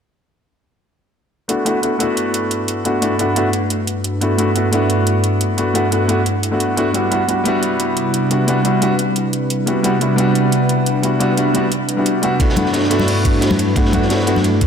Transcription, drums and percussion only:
1.49 closed hi-hat medium
1.66 closed hi-hat medium
1.83 closed hi-hat medium
2.00 closed hi-hat medium
2.17 closed hi-hat medium
2.34 closed hi-hat medium
2.51 closed hi-hat medium
2.68 closed hi-hat medium
2.85 closed hi-hat medium
3.02 closed hi-hat medium
3.19 closed hi-hat medium
3.36 closed hi-hat medium
3.53 closed hi-hat medium
3.70 closed hi-hat medium
3.87 closed hi-hat medium
4.04 closed hi-hat medium
4.21 closed hi-hat medium
4.38 closed hi-hat medium
4.56 closed hi-hat medium
4.73 closed hi-hat medium
4.90 closed hi-hat medium
5.07 closed hi-hat medium
5.24 closed hi-hat medium
5.41 closed hi-hat medium
5.58 closed hi-hat medium
5.75 closed hi-hat medium
5.92 closed hi-hat medium
6.09 closed hi-hat medium
6.26 closed hi-hat medium
6.43 closed hi-hat medium
6.60 closed hi-hat medium
6.77 closed hi-hat medium
6.94 closed hi-hat medium
7.12 closed hi-hat medium
7.29 closed hi-hat medium
7.45 closed hi-hat medium
7.63 closed hi-hat medium
7.80 closed hi-hat medium
7.97 closed hi-hat medium
8.14 closed hi-hat medium
8.31 closed hi-hat medium
8.48 closed hi-hat medium
8.65 closed hi-hat medium
8.82 closed hi-hat medium
8.99 closed hi-hat medium
9.16 closed hi-hat medium
9.33 closed hi-hat medium
9.50 closed hi-hat medium
9.67 closed hi-hat medium
9.84 closed hi-hat medium
10.01 closed hi-hat medium
10.18 closed hi-hat medium
10.35 closed hi-hat medium
10.52 closed hi-hat medium
10.69 closed hi-hat medium
10.86 closed hi-hat medium
11.03 closed hi-hat medium
11.20 closed hi-hat medium
11.37 closed hi-hat medium
11.55 closed hi-hat medium
11.72 closed hi-hat medium
11.89 closed hi-hat medium
12.06 closed hi-hat medium
12.23 closed hi-hat medium
12.40 kick loud
12.40 closed hi-hat medium
12.40 ride medium
12.49 snare medium
12.56 closed hi-hat medium
12.56 ride medium
12.56 high conga medium
12.66 snare soft
12.73 snare loud
12.73 closed hi-hat medium
12.73 ride medium
12.83 snare medium
12.90 snare soft
12.90 closed hi-hat medium
12.90 ride medium
12.99 snare medium
12.99 high conga medium
13.08 closed hi-hat medium
13.08 open hi-hat medium
13.25 kick loud
13.25 closed hi-hat medium
13.25 ride medium
13.34 ride soft
13.41 snare loud
13.41 closed hi-hat medium
13.41 ride medium
13.51 snare soft
13.51 high conga medium
13.59 closed hi-hat medium
13.59 ride medium
13.76 kick loud
13.76 closed hi-hat medium
13.76 ride medium
13.85 snare soft
13.93 kick medium
13.93 closed hi-hat medium
13.93 ride medium
13.93 high conga medium
14.02 snare soft
14.10 snare loud
14.10 closed hi-hat medium
14.10 ride medium
14.19 snare soft
14.27 closed hi-hat medium
14.27 ride medium
14.36 snare soft
14.36 high conga medium
14.44 closed hi-hat medium
14.44 ride medium
14.61 kick loud
14.61 closed hi-hat medium
14.61 ride medium

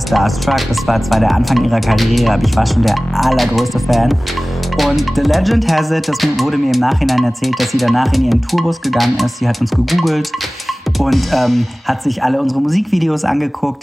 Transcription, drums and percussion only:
0.07 closed hi-hat medium
0.16 low woodblock medium
0.42 closed hi-hat medium
0.51 low woodblock medium
0.60 clap loud
0.77 closed hi-hat medium
0.77 low woodblock medium
1.12 closed hi-hat medium
1.30 kick loud
1.48 closed hi-hat medium
1.56 low woodblock medium
1.83 closed hi-hat medium
1.91 low woodblock medium
2.00 clap loud
2.17 closed hi-hat medium
2.27 low woodblock medium
2.44 kick loud
2.53 kick medium
2.53 closed hi-hat medium
2.70 kick loud
2.88 closed hi-hat medium
2.97 low woodblock medium
3.23 closed hi-hat medium
3.32 low woodblock soft
3.40 clap loud
3.58 closed hi-hat medium
3.58 low woodblock medium
3.93 closed hi-hat medium
4.11 kick loud
4.28 clap medium
4.28 closed hi-hat medium
4.37 low woodblock medium
4.63 closed hi-hat medium
4.72 low woodblock soft
4.81 clap loud
4.98 closed hi-hat medium
5.08 low woodblock medium
5.25 kick loud
5.34 kick medium
5.34 closed hi-hat medium
5.51 kick loud
5.69 closed hi-hat medium
5.78 low woodblock medium
6.04 closed hi-hat medium
6.13 low woodblock soft
6.21 clap loud
6.39 closed hi-hat medium
6.39 low woodblock medium
6.74 closed hi-hat medium
6.91 kick loud
7.09 closed hi-hat medium
7.18 low woodblock medium
7.44 closed hi-hat medium
7.53 low woodblock medium
7.61 clap loud
7.79 closed hi-hat medium
7.88 low woodblock medium
8.06 kick loud
8.14 kick medium
8.14 closed hi-hat medium
8.32 kick loud
8.49 closed hi-hat medium
8.58 low woodblock medium
8.84 closed hi-hat medium
8.93 low woodblock medium
9.02 clap loud
9.19 closed hi-hat medium
9.19 low woodblock medium
9.54 closed hi-hat medium
9.72 kick loud
9.90 clap medium
9.90 closed hi-hat medium
9.98 low woodblock medium
10.07 closed hi-hat soft
10.25 closed hi-hat medium
10.34 low woodblock medium
10.42 clap loud
10.60 closed hi-hat medium
10.69 low woodblock medium
10.86 kick loud
10.95 kick medium
10.95 closed hi-hat medium
11.12 kick loud
11.12 crash medium

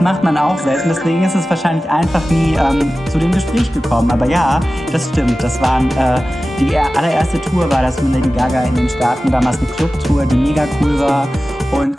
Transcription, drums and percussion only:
2.03 kick loud
2.03 crash loud
2.03 low conga medium
2.03 shaker medium
2.18 shaker medium
2.29 open hi-hat medium
2.29 low conga medium
2.29 shaker loud
2.44 shaker medium
2.55 kick medium
2.55 high bongo medium
2.55 shaker medium
2.70 shaker medium
2.80 cross-stick medium
2.80 open hi-hat medium
2.80 shaker loud
2.95 shaker medium
3.07 kick loud
3.07 low conga medium
3.07 shaker medium
3.21 low bongo medium
3.21 shaker medium
3.33 cross-stick loud
3.33 open hi-hat medium
3.33 shaker loud
3.48 low bongo medium
3.48 shaker medium
3.58 kick loud
3.58 clap loud
3.58 high bongo medium
3.58 shaker medium
3.73 shaker soft
3.84 cross-stick loud
3.84 open hi-hat medium
3.84 shaker medium
3.99 shaker soft
4.10 kick loud
4.10 low conga medium
4.10 shaker medium
4.25 shaker medium
4.36 open hi-hat medium
4.36 low conga medium
4.36 shaker loud
4.51 shaker medium
4.62 kick medium
4.62 high bongo medium
4.62 shaker medium
4.77 shaker medium
4.88 open hi-hat medium
4.88 shaker loud
5.02 shaker medium
5.13 kick loud
5.13 low conga medium
5.13 shaker medium
5.28 snare medium
5.28 low bongo medium
5.28 shaker medium
5.39 cross-stick loud
5.39 open hi-hat medium
5.39 shaker loud
5.54 low bongo medium
5.54 shaker medium
5.65 kick loud
5.65 clap loud
5.65 high bongo medium
5.65 shaker medium
5.80 shaker medium
5.91 cross-stick medium
5.91 snare medium
5.91 open hi-hat medium
5.91 shaker loud
6.06 shaker soft
6.17 kick loud
6.17 low conga medium
6.17 shaker medium
6.32 shaker medium
6.43 open hi-hat medium
6.43 low conga medium
6.43 shaker loud
6.58 shaker medium
6.68 kick medium
6.68 high bongo medium
6.68 shaker medium
6.84 shaker medium
6.94 cross-stick medium
6.94 open hi-hat medium
6.94 shaker loud
7.09 shaker medium
7.20 kick loud
7.20 low conga medium
7.20 shaker medium
7.35 low bongo medium
7.35 shaker medium
7.46 cross-stick medium
7.46 open hi-hat medium
7.46 shaker loud
7.61 low bongo medium
7.61 shaker medium
7.72 kick loud
7.72 clap loud
7.72 high bongo medium
7.72 shaker medium
7.87 shaker medium
7.98 cross-stick medium
7.98 open hi-hat medium
7.98 shaker medium
8.13 shaker soft
8.23 kick loud
8.23 low conga medium
8.23 shaker medium
8.39 snare medium
8.39 shaker medium
8.49 open hi-hat medium
8.49 low bongo medium
8.49 low conga medium
8.49 shaker loud
8.64 low bongo medium
8.64 shaker medium
8.75 kick medium
8.75 high bongo medium
8.75 shaker medium
8.91 shaker soft
9.02 open hi-hat medium
9.02 shaker loud
9.16 shaker medium
9.27 kick loud
9.27 low conga medium
9.27 shaker medium
9.42 snare medium
9.42 low bongo medium
9.42 shaker medium
9.53 kick medium
9.53 cross-stick loud
9.53 open hi-hat medium
9.53 shaker loud
9.68 low bongo medium
9.68 shaker medium
9.79 kick loud
9.79 clap loud
9.79 high bongo medium
9.79 shaker medium
9.94 shaker medium
10.05 cross-stick medium
10.05 snare medium
10.05 open hi-hat medium
10.05 shaker loud
10.20 shaker soft
10.30 kick loud
10.30 low conga medium
10.30 shaker medium
10.46 shaker medium
10.56 open hi-hat medium
10.56 low conga medium
10.56 shaker loud
10.72 shaker medium
10.82 kick medium
10.82 high bongo medium
10.82 shaker medium
10.98 shaker medium
11.08 cross-stick medium
11.08 open hi-hat medium
11.08 shaker loud
11.23 shaker medium
11.34 kick loud
11.34 low conga medium
11.34 shaker medium
11.49 low bongo medium
11.49 shaker medium
11.60 cross-stick medium
11.60 open hi-hat medium
11.60 shaker loud
11.75 low bongo medium
11.75 shaker medium

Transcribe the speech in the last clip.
macht man auch selten. Deswegen ist es wahrscheinlich einfach nie ähm, zu dem Gespräch gekommen. Aber ja, das stimmt. Das waren äh, die allererste Tour war das mit Lady Gaga in den Staaten, damals eine Clubtour, die mega cool war. Und